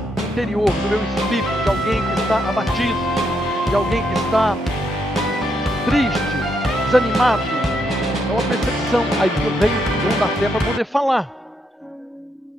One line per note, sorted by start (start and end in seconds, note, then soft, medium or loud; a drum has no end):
0.00 0.12 C2 medium
0.00 0.16 C3 medium
0.00 0.16 G3 medium
0.00 0.16 E5 medium
0.17 0.41 D1 medium
0.17 0.41 C3 medium
0.17 0.41 A3 medium
0.17 snare loud
0.17 open hi-hat soft
0.43 0.66 C2 medium
0.43 0.66 C3 medium
0.43 0.66 A3 medium
0.67 1.28 C2 medium
0.67 1.18 C3 medium
0.67 1.18 G3 medium
0.67 0.97 C4 medium
0.67 0.95 E4 medium
0.67 0.93 G4 medium
0.67 kick loud
0.67 crash loud
0.71 0.93 C5 medium
0.93 1.16 C4 medium
0.93 1.17 E4 medium
0.93 1.18 G4 medium
0.93 1.20 C5 medium
1.16 1.94 C4 medium
1.16 1.93 E4 medium
1.16 1.92 G4 medium
1.16 1.90 C5 medium
1.16 snare loud
1.16 open hi-hat medium
1.22 1.46 C5 medium
1.41 1.62 G1 medium
1.41 2.67 G3 medium
1.41 2.66 C4 medium
1.45 2.67 C3 medium
1.45 2.05 E5 loud
1.66 1.77 C2 medium
1.66 kick loud
1.66 open hi-hat medium
1.91 2.52 C2 medium
1.91 2.16 C4 medium
1.91 2.17 E4 medium
1.91 2.17 G4 medium
1.91 2.18 C5 medium
1.91 kick medium
2.07 2.41 E5 loud
2.15 2.65 C3 medium
2.15 2.66 G3 medium
2.15 2.43 C4 medium
2.15 2.43 E4 medium
2.15 2.42 G4 medium
2.15 2.41 C5 medium
2.15 snare loud
2.15 open hi-hat medium
2.42 2.67 C4 medium
2.42 2.67 E4 medium
2.42 2.67 G4 medium
2.42 2.66 C5 medium
2.42 2.67 D5 medium
2.65 3.48 F1 loud
2.65 3.17 F2 medium
2.65 3.17 C3 medium
2.65 2.94 F3 medium
2.65 2.92 A3 medium
2.65 2.91 C4 medium
2.65 2.90 F4 loud
2.65 4.39 C5 medium
2.65 kick loud
2.65 open hi-hat medium
2.91 3.15 F3 medium
2.91 3.16 A3 medium
2.91 3.17 C4 medium
2.91 3.18 F4 medium
3.16 3.93 F3 medium
3.16 3.92 A3 medium
3.16 3.91 C4 medium
3.16 3.89 F4 medium
3.16 snare loud
3.16 open hi-hat medium
3.42 4.67 F2 medium
3.42 4.66 C3 medium
3.42 4.65 F3 medium
3.66 3.87 C2 loud
3.66 kick loud
3.66 open hi-hat medium
3.90 4.52 F1 medium
3.90 4.16 F3 medium
3.90 4.16 A3 medium
3.90 4.17 C4 medium
3.90 4.18 F4 medium
3.90 kick medium
4.15 4.65 F2 medium
4.15 4.65 C3 medium
4.15 4.42 F3 medium
4.15 4.42 A3 medium
4.15 4.41 C4 medium
4.15 4.39 F4 medium
4.15 snare loud
4.15 open hi-hat medium
4.40 4.66 F3 medium
4.40 4.66 A3 medium
4.40 4.65 C4 medium
4.40 4.65 F4 medium
4.65 5.26 G1 medium
4.65 5.16 G2 medium
4.65 5.16 D3 medium
4.65 4.94 G3 medium
4.65 4.92 B3 medium
4.65 6.63 D4 medium
4.65 4.91 D4 loud
4.65 6.63 G4 medium
4.65 4.90 G4 loud
4.65 6.64 B4 medium
4.65 kick loud
4.65 open hi-hat medium
4.91 5.13 G3 medium
4.91 5.14 B3 medium
4.91 5.16 D4 medium
4.91 5.17 G4 medium
5.14 5.92 G3 medium
5.14 5.91 B3 medium
5.14 5.90 D4 medium
5.14 5.89 G4 medium
5.14 5.40 B4 medium
5.14 snare loud
5.14 open hi-hat medium
5.41 5.61 D2 loud
5.41 6.66 G2 medium
5.41 6.65 D3 medium
5.41 6.65 G3 medium
5.41 5.91 D5 medium
5.66 5.76 G1 medium
5.66 kick loud
5.66 open hi-hat medium
5.90 6.50 G1 medium
5.90 6.15 G3 medium
5.90 6.16 B3 medium
5.90 6.16 D4 medium
5.90 6.17 G4 medium
5.90 6.14 F5 loud
5.90 kick medium
6.15 6.63 G2 medium
6.15 6.64 D3 medium
6.15 6.42 G3 medium
6.15 6.41 B3 medium
6.15 6.40 D4 medium
6.15 6.39 G4 medium
6.15 6.39 G5 loud
6.15 snare loud
6.15 open hi-hat medium
6.40 6.65 G3 medium
6.40 6.65 B3 medium
6.40 6.64 D4 medium
6.40 6.64 G4 medium
6.40 6.65 F5 medium
6.65 7.45 C2 loud
6.65 7.15 C3 medium
6.65 7.15 G3 medium
6.65 6.93 C4 loud
6.65 8.62 E4 medium
6.65 6.92 E4 medium
6.65 8.62 G4 medium
6.65 6.92 G4 medium
6.65 8.62 C5 medium
6.65 6.90 C5 loud
6.65 8.10 E5 medium
6.65 kick loud
6.65 open hi-hat medium
6.91 7.14 C4 medium
6.91 7.15 E4 medium
6.91 7.15 G4 medium
6.91 7.17 C5 medium
7.15 7.91 C4 medium
7.15 7.90 E4 medium
7.15 7.89 G4 medium
7.15 7.87 C5 medium
7.15 snare loud
7.15 open hi-hat medium
7.41 8.64 C3 medium
7.41 8.63 G3 medium
7.41 8.63 C4 medium
7.64 7.84 G1 loud
7.64 kick loud
7.64 snare medium
7.88 8.48 C2 medium
7.88 8.14 E4 medium
7.88 8.15 G4 medium
7.88 8.16 C5 medium
7.88 snare medium
7.92 8.14 C4 medium
8.02 snare medium
8.13 8.62 C3 medium
8.13 8.62 G3 medium
8.13 8.41 C4 medium
8.13 8.40 E4 medium
8.13 8.39 G4 medium
8.13 snare medium
8.17 8.37 C5 medium
8.38 8.64 C4 medium
8.38 8.63 E4 medium
8.38 8.63 G4 medium
8.38 8.62 C5 medium
8.38 snare loud
8.51 snare medium
8.62 9.22 D2 loud
8.62 9.11 D2 medium
8.62 9.12 A2 medium
8.62 9.13 D3 loud
8.62 9.34 F3 medium
8.62 9.34 A3 medium
8.62 9.35 D4 medium
8.62 kick loud
8.62 crash loud
8.62 crash medium
8.87 crash medium
9.12 9.35 D2 medium
9.12 9.37 A2 medium
9.12 9.37 D3 medium
9.12 snare loud
9.12 crash medium
9.34 9.60 D2 medium
9.34 9.61 A2 medium
9.34 9.57 D3 medium
9.34 9.61 D3 medium
9.34 9.37 C#5 medium
9.34 kick medium
9.34 crash medium
9.40 9.51 D5 loud
9.53 9.63 A4 medium
9.61 9.82 G1 loud
9.61 10.09 G2 medium
9.61 10.10 D3 loud
9.61 10.11 G3 loud
9.61 10.33 G3 medium
9.61 10.34 B3 medium
9.61 10.34 D4 medium
9.61 kick loud
9.61 crash medium
9.66 9.76 D5 medium
9.76 9.87 A4 medium
9.86 10.26 D2 medium
9.86 kick medium
9.86 crash medium
9.91 10.01 G4 medium
9.99 10.12 F4 medium
9.99 snare soft
10.10 10.35 G2 medium
10.10 10.36 D3 medium
10.10 10.36 G3 medium
10.10 snare loud
10.10 crash medium
10.17 10.79 G4 medium
10.36 10.57 G1 loud
10.36 10.60 G2 medium
10.36 10.60 D3 medium
10.36 10.61 G3 medium
10.36 snare soft
10.36 crash medium
10.60 10.79 F1 loud
10.60 10.79 F2 medium
10.60 10.79 C3 loud
10.60 10.79 F3 loud
10.60 10.79 F3 medium
10.60 10.79 A3 soft
10.60 10.79 C4 medium
10.60 kick loud
10.60 crash medium